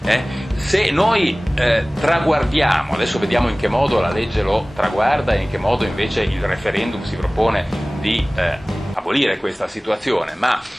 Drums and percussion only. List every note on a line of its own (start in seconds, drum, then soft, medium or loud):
0.03 snare loud
0.03 open hi-hat medium
0.51 kick loud
0.51 open hi-hat medium
0.99 snare loud
0.99 open hi-hat medium
1.47 kick loud
1.47 open hi-hat medium
1.95 snare loud
1.95 open hi-hat medium
2.43 kick loud
2.43 open hi-hat medium
2.91 snare loud
2.91 open hi-hat medium
3.22 snare medium
3.31 snare medium
3.39 kick loud
3.39 open hi-hat medium
3.70 snare soft
3.86 snare loud
3.86 open hi-hat medium
4.34 kick loud
4.34 open hi-hat medium
4.82 snare loud
4.82 open hi-hat medium
5.31 kick loud
5.31 open hi-hat medium
5.79 snare loud
5.79 open hi-hat medium
6.27 kick loud
6.27 open hi-hat medium
6.75 snare loud
6.75 open hi-hat medium
7.23 kick loud
7.23 open hi-hat medium
7.71 snare loud
7.71 open hi-hat medium
8.19 kick loud
8.19 open hi-hat medium
8.67 snare loud
8.67 open hi-hat medium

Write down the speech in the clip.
Eh? Se noi eh, traguardiamo, adesso vediamo in che modo la legge lo traguarda e in che modo invece il referendum si propone di eh, abolire questa situazione, ma